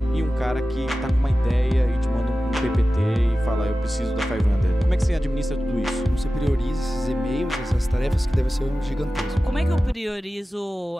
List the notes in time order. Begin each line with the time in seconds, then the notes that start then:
Already playing: A1 A3 C4 E4 G4 C5
0.90 clap
1.09 A1, kick
1.30 A1
1.50 A1, kick
1.71 A1 A4, kick
2.55 clap
2.75 A1, kick
2.96 A2
3.16 A1, kick
4.20 clap
4.40 A1, kick
4.61 A1
4.81 A1, kick
5.02 D1 C4 D4 F4, kick
5.86 clap
6.06 D1, kick
6.47 D1, kick
7.52 clap
7.71 D1, kick
7.92 D1
8.13 D1, kick
8.33 E1 G3 B3 E4 B4, kick
9.17 clap
9.37 E1, kick
9.58 E2
9.78 E1, kick